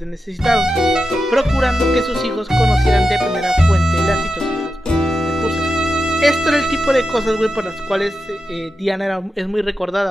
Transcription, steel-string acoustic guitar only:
0.75 0.93 E4 soft
0.75 0.94 F#4 soft
0.75 0.93 G4 soft
0.75 0.94 B4 medium
1.10 1.28 E4 soft
1.10 1.28 F#4 soft
1.10 1.29 G4 soft
1.10 1.29 B4 medium
1.80 1.98 C4 medium
1.80 1.98 E4 medium
1.80 1.98 G4 soft
1.80 1.98 B4 medium
2.15 2.33 C4 medium
2.15 2.33 E4 soft
2.15 2.33 G4 medium
2.15 2.33 B4 medium
2.84 3.03 B3 medium
2.84 3.03 D#4 medium
2.84 3.03 F#4 medium
2.84 3.03 A4 medium
3.20 3.39 B3 soft
3.20 3.39 D#4 soft
3.20 3.39 F#4 soft
3.20 3.39 A4 soft
3.97 4.19 B3 medium
3.97 4.19 D4 medium
3.97 4.19 E4 soft
3.97 4.19 G4 medium
4.40 4.64 B3 soft
4.40 4.65 D4 medium
4.40 4.65 E4 soft
4.40 4.65 G4 medium
4.86 9.10 B3 medium
4.86 9.11 D4 medium
4.86 9.13 E4 medium
4.90 9.14 G4 medium

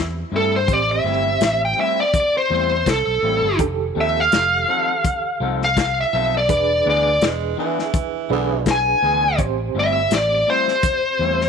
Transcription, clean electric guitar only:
0.32 0.55 A2 medium
0.32 0.56 G3 medium
0.32 0.56 C4 medium
0.32 0.56 E4 medium
1.04 1.28 A2 medium
1.04 1.28 G3 medium
1.04 1.29 C4 medium
1.04 1.29 E4 medium
1.77 2.00 A2 medium
1.77 2.01 G3 medium
1.77 2.01 C4 medium
1.77 2.01 E4 medium
2.50 2.73 A2 medium
2.50 2.73 G3 medium
2.50 2.74 C4 medium
2.50 2.74 E4 medium
3.23 3.46 A2 medium
3.23 3.46 G3 medium
3.23 3.47 C4 medium
3.23 3.47 E4 medium
3.95 4.18 F3 medium
3.95 4.19 C4 medium
3.95 4.19 D#4 medium
3.95 4.20 A4 medium
4.68 4.91 F3 medium
4.68 4.91 C4 medium
4.68 4.92 D#4 medium
4.68 4.92 A4 medium
5.40 5.63 F3 medium
5.40 5.64 C4 medium
5.40 5.64 D#4 medium
5.40 5.65 A4 medium
6.13 6.36 F3 medium
6.13 6.36 C4 medium
6.13 6.37 D#4 medium
6.13 6.37 A4 medium
6.85 7.08 E3 medium
6.85 7.09 B3 medium
6.85 7.09 D4 medium
6.85 7.09 G#4 medium
7.57 7.81 E3 medium
7.57 7.81 B3 medium
7.57 7.81 D4 medium
7.57 7.82 G#4 medium
8.29 8.53 E3 medium
8.29 8.53 B3 medium
8.29 8.54 D4 medium
8.29 8.54 G#4 medium
9.02 9.25 E3 medium
9.02 9.26 B3 medium
9.02 9.26 D4 medium
9.02 9.26 G#4 medium
9.75 9.98 A2 medium
9.75 9.98 G3 medium
9.75 9.99 C4 medium
9.75 9.99 E4 medium
10.47 10.70 A2 medium
10.47 10.71 G3 medium
10.47 10.71 C4 medium
10.47 10.71 E4 medium
11.19 11.43 A2 medium
11.19 11.43 G3 medium
11.19 11.44 C4 medium
11.19 11.44 E4 medium

